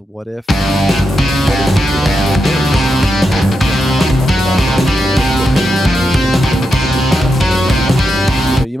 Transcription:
0.49 0.87 G1 loud
0.49 0.88 G2 loud
0.49 kick loud
0.49 open hi-hat medium
0.60 snare soft
0.70 open hi-hat medium
0.89 0.98 A#1 medium
0.89 0.99 A#2 loud
0.89 snare loud
0.89 open hi-hat medium
0.99 1.17 G1 medium
0.99 1.15 G2 medium
0.99 kick medium
1.09 open hi-hat medium
1.18 1.46 C#2 medium
1.18 1.47 C#3 loud
1.18 kick medium
1.28 open hi-hat medium
1.47 1.66 G1 medium
1.47 1.66 G2 loud
1.47 kick loud
1.47 open hi-hat medium
1.67 1.76 G1 medium
1.67 1.77 G2 medium
1.67 snare loud
1.67 open hi-hat medium
1.76 2.04 D2 medium
1.76 2.05 D3 loud
1.76 kick loud
1.87 open hi-hat medium
2.05 2.33 G1 medium
2.05 2.34 G2 loud
2.05 kick loud
2.05 open hi-hat medium
2.16 snare soft
2.26 open hi-hat medium
2.35 2.44 G1 medium
2.35 2.45 G2 medium
2.35 kick medium
2.44 2.72 D2 loud
2.44 2.72 D3 loud
2.44 snare loud
2.44 open hi-hat medium
2.65 open hi-hat medium
2.73 3.01 C2 loud
2.73 3.02 C3 loud
2.73 kick loud
2.83 open hi-hat medium
3.03 3.21 G2 medium
3.03 3.22 G3 loud
3.03 kick loud
3.03 open hi-hat medium
3.21 3.31 G1 medium
3.21 3.30 G2 medium
3.21 snare loud
3.21 open hi-hat medium
3.31 3.41 G1 loud
3.31 3.40 G2 loud
3.31 kick loud
3.41 3.51 G1 medium
3.41 3.50 G2 medium
3.41 kick medium
3.41 open hi-hat medium
3.52 muted distorted electric guitar stroke medium
3.52 muted picked electric bass stroke soft
3.52 muted overdriven electric guitar stroke medium
3.61 3.98 C2 medium
3.61 4.00 C3 loud
3.61 kick loud
3.61 open hi-hat medium
3.71 snare soft
3.81 open hi-hat medium
4.00 4.10 D#2 medium
4.00 4.09 D#3 loud
4.00 snare loud
4.00 open hi-hat medium
4.09 4.28 C2 medium
4.09 4.25 C3 medium
4.09 kick medium
4.20 open hi-hat medium
4.28 4.56 F#2 loud
4.28 4.57 F#3 medium
4.28 kick loud
4.39 open hi-hat medium
4.58 4.77 C2 medium
4.58 4.76 C3 loud
4.58 kick loud
4.58 open hi-hat medium
4.77 4.87 C2 medium
4.77 4.87 C3 medium
4.77 snare loud
4.77 open hi-hat medium
4.87 5.15 G2 loud
4.87 5.16 G3 loud
4.87 kick loud
4.97 open hi-hat medium
5.16 5.44 C2 loud
5.16 5.45 C3 loud
5.16 kick loud
5.16 open hi-hat medium
5.37 open hi-hat medium
5.46 5.55 C2 medium
5.46 5.56 C3 medium
5.46 kick medium
5.55 5.83 G2 medium
5.55 5.85 G3 loud
5.55 snare loud
5.55 open hi-hat medium
5.76 open hi-hat medium
5.85 6.12 F2 medium
5.85 6.14 F3 loud
5.85 kick loud
5.95 open hi-hat medium
6.14 6.32 C3 loud
6.14 6.34 C4 loud
6.14 kick loud
6.14 open hi-hat medium
6.33 6.43 C2 medium
6.33 6.42 C3 medium
6.33 snare loud
6.33 open hi-hat medium
6.43 6.53 C2 medium
6.43 6.52 C3 loud
6.43 kick loud
6.53 6.62 C2 medium
6.53 6.61 C3 medium
6.53 kick medium
6.53 open hi-hat medium
6.62 muted distorted electric guitar stroke medium
6.62 muted picked electric bass stroke soft
6.62 muted overdriven electric guitar stroke medium
6.72 7.09 C2 medium
6.72 7.11 C3 loud
6.72 kick loud
6.72 crash medium
6.83 snare soft
6.92 open hi-hat medium
7.11 7.20 D#2 medium
7.11 7.21 D#3 loud
7.11 snare loud
7.11 open hi-hat medium
7.21 7.39 C2 medium
7.21 7.37 C3 medium
7.21 kick medium
7.32 open hi-hat medium
7.40 7.68 F#2 medium
7.40 7.69 F#3 medium
7.40 kick loud
7.51 open hi-hat medium
7.69 7.88 C2 loud
7.69 7.89 C3 loud
7.69 kick loud
7.69 open hi-hat medium
7.89 7.98 C2 medium
7.89 7.99 C3 medium
7.89 snare loud
7.89 open hi-hat medium
7.99 8.26 G2 medium
7.99 8.28 G3 loud
7.99 kick loud
8.08 open hi-hat medium
8.27 8.55 C2 medium
8.27 8.56 C3 loud
8.27 kick loud
8.27 open hi-hat medium
8.38 snare soft
8.47 open hi-hat medium
8.57 8.65 C2 medium
8.57 8.65 C3 medium
8.57 kick medium

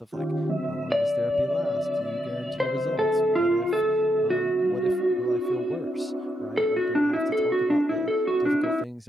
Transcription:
0.12 0.50 D#3 soft
0.12 0.50 C#4 soft
0.12 0.49 F4 medium
0.12 0.50 G4 medium
0.49 4.60 D3 medium
0.49 4.60 F#3 medium
0.49 4.60 C4 medium
0.49 4.60 E5 medium
0.92 2.55 D5 medium
2.60 2.95 C5 medium
2.99 3.33 A4 medium
3.35 3.70 F4 medium
3.73 4.26 A4 medium
4.30 5.75 F#4 medium
4.62 5.01 G3 medium
4.62 5.01 C#4 medium
4.62 5.01 D#4 medium
4.62 5.01 F5 medium
5.01 8.84 C4 medium
5.01 8.84 D4 medium
5.01 8.84 E4 medium
5.01 8.84 F#4 medium
6.57 6.73 A4 medium
6.76 6.92 F#4 medium
6.95 7.11 D4 medium
7.13 7.29 E4 medium
7.32 7.48 A4 medium
7.52 7.68 F#4 medium
7.70 7.86 D4 medium
7.89 8.05 E4 medium
8.08 8.24 A4 medium
8.27 8.43 F#4 medium
8.45 8.61 D4 medium
8.64 8.80 E4 medium

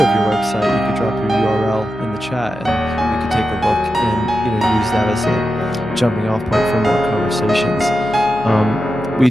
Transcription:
0.00 0.65 C2 medium
0.00 0.65 C3 medium
0.00 1.02 G3 medium
0.00 0.06 D#4 medium
0.00 0.66 G4 medium
0.00 0.62 D#5 loud
0.00 0.32 F5 loud
0.00 0.35 G5 loud
0.06 1.31 D#4 medium
0.32 0.68 F5 medium
0.62 1.61 G4 medium
0.62 1.32 D#5 medium
0.69 2.64 C2 medium
0.69 2.64 C3 medium
1.02 1.65 G3 medium
1.30 2.30 D#5 medium
1.30 2.28 G5 medium
1.35 1.98 D#4 medium
1.66 2.65 G3 soft
1.99 2.66 D#4 soft
2.65 4.60 D#1 medium
2.65 4.60 D#2 medium
2.65 3.63 C#5 medium
2.65 3.01 F#5 loud
2.98 3.98 A#2 medium
2.98 3.34 G#5 medium
3.31 4.60 D#3 medium
3.31 3.67 F#5 loud
3.62 3.98 G#5 loud
3.69 4.93 F#3 medium
3.95 4.27 A#5 loud
3.99 4.95 A#2 soft
4.28 4.63 G#5 medium
4.61 6.51 D#1 medium
4.61 6.51 D#2 medium
4.61 4.91 F#5 medium
4.61 4.92 A#5 loud
4.92 5.27 F#5 medium
4.96 5.89 A#2 medium
5.23 6.51 D#3 medium
5.23 6.18 F#4 medium
5.23 6.17 D#5 medium
5.58 6.52 F#3 medium
5.91 6.53 A#2 medium
6.52 8.43 F1 medium
6.52 8.43 F2 medium
6.52 7.46 G#4 medium
6.52 6.83 D#5 loud
6.85 7.79 C#3 medium
6.85 7.51 F5 medium
7.17 8.43 F3 medium
7.49 8.76 G#3 medium
7.49 7.83 D#5 medium
7.81 8.80 C#3 medium
7.81 8.13 F5 loud
8.14 9.27 F5 medium
8.14 9.27 G#5 loud
8.48 9.27 F1 medium
8.48 9.27 F2 medium
8.82 9.27 C#3 medium
9.13 9.27 F3 medium

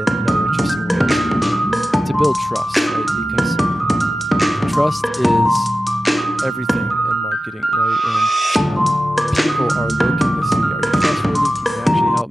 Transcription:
0.07 0.27 D#1 loud
0.07 0.26 F6 medium
0.07 kick loud
0.07 cross-stick medium
0.07 closed hi-hat medium
0.28 0.50 D#1 loud
0.28 0.46 D#6 medium
0.28 kick loud
0.28 closed hi-hat medium
0.48 0.58 A#1 loud
0.48 0.67 F6 medium
0.59 0.92 A#1 loud
0.59 kick loud
0.59 closed hi-hat medium
0.69 0.99 G6 medium
0.69 closed hi-hat medium
0.90 1.00 D#2 loud
0.90 cross-stick medium
0.90 closed hi-hat medium
1.00 1.30 D#2 loud
1.00 1.10 F6 medium
1.00 kick loud
1.10 1.40 D#6 medium
1.10 snare loud
1.10 clap medium
1.10 closed hi-hat medium
1.31 1.64 D#1 loud
1.31 kick medium
1.42 1.51 D6 medium
1.42 snare medium
1.42 closed hi-hat medium
1.52 1.91 D#6 medium
1.63 1.72 D#2 loud
1.73 cross-stick medium
1.73 open hi-hat medium
1.83 closed hi-hat medium
1.94 2.13 D1 loud
1.94 2.12 A5 loud
1.94 kick loud
1.94 closed hi-hat medium
2.14 3.09 D1 loud
2.14 2.53 C6 medium
2.24 closed hi-hat medium
2.35 closed hi-hat medium
2.56 2.85 D6 medium
2.56 closed hi-hat medium
2.76 snare loud
2.76 clap medium
2.76 closed hi-hat medium
2.87 3.05 D#6 medium
3.07 3.37 D2 loud
3.07 3.37 F6 medium
3.07 closed hi-hat medium
3.38 3.58 A1 loud
3.38 3.57 F6 medium
3.38 kick medium
3.38 cross-stick medium
3.38 closed hi-hat medium
3.59 3.81 D1 loud
3.59 3.77 D6 medium
3.59 kick loud
3.59 closed hi-hat medium
3.80 3.90 F1 loud
3.80 3.98 D#6 medium
3.90 4.30 D1 loud
3.90 kick loud
3.90 closed hi-hat medium
4.00 4.30 F6 medium
4.00 closed hi-hat medium
4.21 closed hi-hat medium
4.31 4.54 D1 loud
4.31 4.41 D#6 medium
4.31 kick loud
4.41 4.71 D6 medium
4.41 snare loud
4.41 clap medium
4.41 closed hi-hat medium
4.52 4.62 C1 loud
4.62 5.22 D1 loud
4.62 kick medium
4.73 4.82 C6 medium
4.73 closed hi-hat medium
4.83 5.22 D6 medium
5.04 cross-stick medium
5.14 closed hi-hat medium
5.25 5.44 D#1 loud
5.25 5.43 A#5 medium
5.25 kick loud
5.25 closed hi-hat medium
5.45 6.65 D#1 loud
5.45 5.84 C6 medium
5.55 closed hi-hat medium
5.66 closed hi-hat medium
5.87 6.16 D6 medium
5.87 closed hi-hat medium
6.07 snare loud
6.07 clap loud
6.07 closed hi-hat medium
6.18 6.36 D#6 medium
6.39 6.68 F6 medium
6.39 closed hi-hat medium
6.69 6.89 D#1 loud
6.69 6.88 F6 medium
6.69 kick loud
6.69 cross-stick medium
6.69 closed hi-hat medium
6.90 7.09 D#6 medium
7.11 7.29 F6 medium
7.32 7.61 G6 medium
7.63 7.72 F6 medium
7.73 8.02 D#6 medium
7.73 reverse cymbal medium
8.04 8.13 D6 medium
8.14 8.53 D#6 medium
8.55 8.75 D1 loud
8.55 11.92 D3 medium
8.55 11.83 D4 medium
8.55 11.83 F4 medium
8.55 11.84 A4 medium
8.55 8.74 A5 loud
8.55 kick loud
8.55 closed hi-hat medium
8.76 9.71 D1 loud
8.76 9.15 C6 medium
8.86 closed hi-hat medium
9.18 9.47 D6 medium
9.18 cross-stick loud
9.18 closed hi-hat medium
9.28 closed hi-hat soft
9.35 snare loud
9.35 clap loud
9.35 closed hi-hat medium
9.42 closed hi-hat medium
9.49 9.67 D#6 medium
9.69 9.99 D2 loud
9.69 9.98 F6 medium
9.69 closed hi-hat medium
9.90 closed hi-hat medium
10.00 10.20 A1 loud
10.00 10.19 F6 medium
10.00 kick loud
10.00 cross-stick medium
10.21 10.43 D1 loud
10.21 10.39 D6 loud
10.21 kick loud
10.21 closed hi-hat medium
10.42 10.52 F1 loud
10.42 10.60 D#6 medium
10.52 10.92 D1 loud
10.52 kick loud
10.52 closed hi-hat loud
10.63 10.92 F6 medium
10.83 cross-stick loud
10.83 closed hi-hat medium
10.93 11.16 D1 loud
10.93 11.03 D#6 medium
10.93 kick loud
10.93 closed hi-hat medium
11.00 11.33 D6 medium
11.00 snare loud
11.00 clap loud
11.00 closed hi-hat medium
11.07 closed hi-hat medium
11.14 11.24 C1 loud
11.25 11.84 D1 loud
11.25 kick medium
11.35 11.44 C6 medium
11.35 closed hi-hat medium
11.45 11.84 D6 medium
11.45 closed hi-hat medium
11.56 closed hi-hat medium
11.66 cross-stick loud
11.66 open hi-hat medium
11.86 12.06 D#1 loud
11.86 12.22 D#3 medium
11.86 12.22 D#4 medium
11.86 12.22 F4 medium
11.86 12.22 G4 medium
11.86 12.05 A#5 loud
11.86 kick loud
11.86 closed hi-hat medium
12.07 12.22 D#1 loud
12.07 12.22 C6 medium
12.17 closed hi-hat medium

